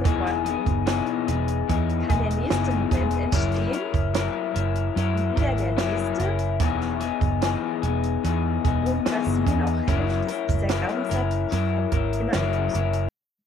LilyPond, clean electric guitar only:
\new Staff \with { instrumentName = "Clean electric guitar" } { \time 4/4 \key e \lydian \tempo 4 = 73 <e b dis' gis'>8 <b dis' gis'>8 <e b dis' gis'>8 <b dis' gis'>8 <e b dis' gis'>8 <b dis' gis'>8 <e b dis' gis'>8 <b dis' gis'>8 | <fis cis' e' ais'>8 <cis' e' ais'>8 <fis cis' e' ais'>8 <cis' e' ais'>8 <fis cis' e' ais'>8 <cis' e' ais'>8 <fis cis' e' ais'>8 <cis' e' ais'>8 | <e b dis' gis'>8 <b dis' gis'>8 <e b dis' gis'>8 <b dis' gis'>8 <e b dis' gis'>8 <b dis' gis'>8 <e b dis' gis'>8 <b dis' gis'>8 | <fis cis' e' ais'>8 <cis' e' ais'>8 <fis cis' e' ais'>8 <cis' e' ais'>8 <fis cis' e' ais'>8 <cis' e' ais'>8 <fis cis' e' ais'>8 <cis' e' ais'>8 | }